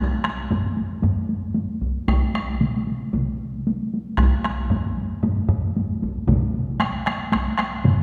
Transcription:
0.15 taiko high
0.24 taiko rim, taiko high
0.40 taiko high
0.51 taiko low-mid, taiko high
0.67 taiko high
0.77 taiko high
0.92 taiko high
1.02 taiko low-mid, taiko high
1.19 taiko high
1.29 taiko high
1.45 taiko high
1.54 taiko high
1.71 taiko high
1.81 taiko, taiko high
2.08 taiko rim, taiko, taiko high
2.25 taiko high
2.34 taiko rim, taiko high
2.50 taiko high
2.61 taiko mid, taiko high
2.77 taiko high
2.87 taiko high
3.03 taiko high
3.13 taiko, taiko mid, taiko high
3.29 taiko high
3.56 taiko high
3.67 taiko high
3.83 taiko high
3.94 taiko high
4.18 taiko rim, taiko, taiko high
4.35 taiko high
4.44 taiko rim, taiko high
4.61 taiko high
4.70 taiko low-mid, taiko high
4.87 taiko high
4.98 taiko high
5.13 taiko high
5.23 taiko low-mid, taiko high
5.40 taiko high
5.49 taiko low-mid
5.66 taiko high
5.76 taiko high
5.92 taiko high
6.02 taiko, taiko high
6.19 taiko high
6.27 taiko, taiko low-mid, taiko mid, taiko high
6.44 taiko high
6.54 taiko high
6.70 taiko high
6.80 taiko rim, taiko high
7.06 taiko rim, taiko high
7.23 taiko high
7.32 taiko rim, taiko, taiko high
7.48 taiko high
7.58 taiko rim, taiko high
7.74 taiko high
7.84 taiko low-mid, taiko mid, taiko high

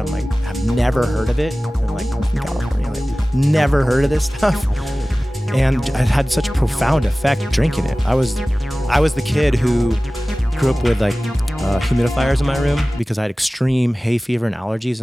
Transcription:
Already playing: D#3 C#4 A#4 G#5
0.07 A#1, closed hi-hat, open hi-hat, maracas
0.20 A#2, closed hi-hat, maracas
0.31 A#3, kick, snare, open hi-hat, maracas
0.44 snare, closed hi-hat, maracas
0.55 A#1, closed hi-hat, open hi-hat, maracas
0.68 A#2, snare, closed hi-hat, maracas
0.79 A#2, kick, closed hi-hat, maracas
0.92 D#3, closed hi-hat, maracas
1.02 A#1, closed hi-hat, open hi-hat, maracas
1.16 A#2, open hi-hat, maracas
1.26 A#3, kick, snare, closed hi-hat, maracas
1.40 closed hi-hat, maracas
1.51 A#2, closed hi-hat, open hi-hat, maracas
1.64 A#2, closed hi-hat, maracas
1.74 A#2, kick, closed hi-hat, maracas
1.88 D#3, closed hi-hat, maracas
1.99 A#1 A#3, closed hi-hat, open hi-hat, maracas
2.12 A#2, closed hi-hat, maracas
2.22 G#2, kick, snare, closed hi-hat, maracas
2.35 C#3, closed hi-hat, maracas
2.47 A#1 F3, closed hi-hat, open hi-hat, maracas
2.60 A#2, snare, closed hi-hat, maracas
2.71 G#2 F#4, kick, closed hi-hat, maracas
2.83 C#3 B4, closed hi-hat, maracas
2.94 G#1, closed hi-hat, open hi-hat, maracas
3.08 G#2, closed hi-hat, maracas
3.18 G#3, kick, snare, closed hi-hat, maracas
3.32 closed hi-hat, maracas
3.42 G#2, closed hi-hat, open hi-hat, maracas
3.56 G#3, snare, closed hi-hat, maracas
3.67 G#2, kick, closed hi-hat, maracas
3.80 C#3, closed hi-hat, maracas
3.90 G#1, closed hi-hat, open hi-hat, maracas
4.04 G#2, closed hi-hat, maracas
4.15 G#3, kick, snare, open hi-hat, maracas
4.28 snare, closed hi-hat, maracas
4.38 G#1, closed hi-hat, open hi-hat, maracas
4.52 G#3, snare, closed hi-hat, maracas
4.62 G#2, kick, closed hi-hat, maracas
4.76 C#3, closed hi-hat, maracas
4.87 G#1, closed hi-hat, open hi-hat, maracas
5.00 G#2, open hi-hat, maracas
5.10 G#3, kick, snare, closed hi-hat, maracas
5.24 closed hi-hat, maracas
5.34 G#2, closed hi-hat, open hi-hat, maracas
5.48 G#3, closed hi-hat, maracas
5.58 G#2, kick, closed hi-hat, maracas
5.72 C#3, closed hi-hat, maracas
5.83 G#1, closed hi-hat, open hi-hat, maracas
5.96 G#2, closed hi-hat, maracas
6.06 G#3, kick, snare, closed hi-hat, maracas
6.20 closed hi-hat, maracas
6.31 G#1, closed hi-hat, open hi-hat, maracas
6.44 G#3, snare, closed hi-hat, maracas
6.54 G#2, kick, closed hi-hat, maracas
6.67 C#3, closed hi-hat, maracas
6.79 G#1, closed hi-hat, open hi-hat, maracas
6.92 G#2, closed hi-hat, maracas
7.02 G#3, kick, snare, closed hi-hat, maracas
7.16 closed hi-hat, maracas
7.27 G#2, closed hi-hat, open hi-hat, maracas
7.40 G#3, snare, closed hi-hat, maracas
7.50 G#2, kick, closed hi-hat, maracas
7.64 C#3, closed hi-hat, maracas
7.74 G#1, closed hi-hat, open hi-hat, maracas
7.88 G#2, closed hi-hat, maracas
7.99 G#3, kick, snare, open hi-hat, maracas
8.12 snare, closed hi-hat, maracas
8.22 G#1, closed hi-hat, open hi-hat, maracas
8.36 G#3, snare, closed hi-hat, maracas
8.47 G#2, kick, closed hi-hat, maracas
8.60 C#3, closed hi-hat, maracas
8.71 G#1, closed hi-hat, open hi-hat, maracas
8.84 G#2, open hi-hat, maracas
8.94 G#3, kick, snare, closed hi-hat, maracas
9.08 closed hi-hat, maracas
9.19 G#2, closed hi-hat, open hi-hat, maracas
9.32 G#3, closed hi-hat, maracas
9.43 G#2, kick, closed hi-hat, maracas
9.56 C#3, closed hi-hat, maracas
9.66 G#1, closed hi-hat, open hi-hat, maracas
9.80 F#2, closed hi-hat, maracas
9.91 G#3, kick, snare, closed hi-hat, maracas
10.04 C#3, closed hi-hat, maracas
10.14 G#1, snare, closed hi-hat, open hi-hat, maracas
10.28 G#3, snare, closed hi-hat, maracas
10.39 A#2 C#4 F4, kick, closed hi-hat, maracas
10.52 D#3, closed hi-hat, maracas
10.63 A#1, closed hi-hat, open hi-hat, maracas
10.76 A#2, closed hi-hat, maracas
10.80 A#4
10.86 A#3, kick, snare, clap, closed hi-hat, maracas
11.00 closed hi-hat, maracas
11.10 A#2, clap, closed hi-hat, open hi-hat, maracas
11.24 A#3, snare, closed hi-hat, maracas
11.34 A#2, kick, closed hi-hat, maracas
11.48 D#3, closed hi-hat, maracas
11.58 A#1, closed hi-hat, open hi-hat, maracas
11.72 A#2, closed hi-hat, maracas
11.82 A#3, kick, snare, clap, open hi-hat, maracas
11.96 snare, closed hi-hat, maracas
12.06 A#1, closed hi-hat, open hi-hat, maracas
12.19 A#3, snare, closed hi-hat, maracas
12.31 A#2, kick, closed hi-hat, maracas
12.44 D#3, closed hi-hat, maracas
12.55 A#1, closed hi-hat, open hi-hat, maracas
12.68 A#2, open hi-hat, maracas
12.78 A#3, kick, snare, clap, closed hi-hat, maracas
12.92 closed hi-hat, maracas

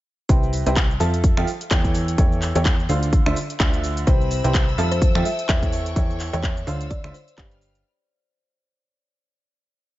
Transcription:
0.29 C2 C3 E4 B4 C5 G5, kick, closed hi-hat, cabasa
0.43 cabasa
0.53 open hi-hat, cabasa
0.66 C2 C3 E4 B4 C5 G5, closed hi-hat, cabasa
0.76 kick, clap, closed hi-hat, cabasa
0.91 cabasa
1.00 F2 F3 F4 A4 E5 A5, open hi-hat, cabasa
1.14 closed hi-hat, cabasa
1.24 kick, closed hi-hat, cabasa
1.37 F2 F3 F4 A4 E5 G5, finger snap, cabasa
1.47 open hi-hat, cabasa
1.61 closed hi-hat, cabasa
1.71 E2 E3 E4 A4 C#5 G5, finger snap, kick, clap, closed hi-hat, cabasa
1.85 kick, closed hi-hat, cabasa
1.95 open hi-hat, cabasa
2.08 closed hi-hat, cabasa
2.18 E2 E3 E4 A4 C#5 G5, kick, closed hi-hat, cabasa
2.32 cabasa
2.42 clap, open hi-hat, cabasa
2.55 E2 E3 E4 A4 C#5 G5, closed hi-hat, cabasa
2.65 kick, clap, closed hi-hat, cabasa
2.79 cabasa
2.89 D2 D3 D4 F4 C5 F5, open hi-hat, cabasa
3.03 closed hi-hat, cabasa
3.13 kick, closed hi-hat, cabasa
3.26 D2 D3 D4 F4 C5 E5, finger snap, cabasa
3.36 open hi-hat, cabasa
3.50 closed hi-hat, cabasa
3.60 D2 D3 D4 F4 C5 E5, finger snap, kick, clap, closed hi-hat, cabasa
3.74 closed hi-hat, cabasa
3.84 open hi-hat, cabasa
3.97 closed hi-hat, cabasa
4.07 C2 C3 C4 E4 B4 C5 G5 B5 E6, kick, closed hi-hat, cabasa
4.21 cabasa
4.31 open hi-hat, cabasa
4.44 C2 C3 E4 B4 C5 G5, closed hi-hat, cabasa
4.54 kick, clap, closed hi-hat, cabasa
4.69 cabasa
4.78 F2 F3 F4 A4 E5 A5, open hi-hat, cabasa
4.91 C5, closed hi-hat, cabasa
5.02 A4 G5, kick, closed hi-hat, cabasa
5.15 F2 F3 F4 A4 E5 G5, finger snap, cabasa
5.25 E5, open hi-hat, cabasa
5.39 closed hi-hat, cabasa
5.49 E2 E3 E4 A4 C#5 E5 G5, finger snap, kick, clap, closed hi-hat, cabasa
5.63 kick, closed hi-hat, cabasa
5.72 A4 C#6, open hi-hat, cabasa
5.86 closed hi-hat, cabasa
5.96 E2 E3 E4 A4 C#5 G5, kick, closed hi-hat, cabasa
6.10 cabasa
6.20 clap, open hi-hat, cabasa
6.33 E2 E3 E4 A4 C#5 G5, closed hi-hat, cabasa
6.43 kick, clap, closed hi-hat, cabasa
6.57 closed hi-hat, cabasa
6.67 D2 D3 D4 F4 C5 F5 E6, open hi-hat, cabasa
6.81 closed hi-hat, cabasa
6.90 D5, kick, closed hi-hat, cabasa
7.04 D2 D3 D4 F4 C5 E5, finger snap, cabasa
7.14 C5, open hi-hat, cabasa
7.28 closed hi-hat, cabasa
7.38 G1 G3 D4 G4 B4 F5 G5 F6, finger snap, kick, clap, closed hi-hat, cabasa
7.51 closed hi-hat, cabasa
7.61 open hi-hat, cabasa
7.75 closed hi-hat, cabasa

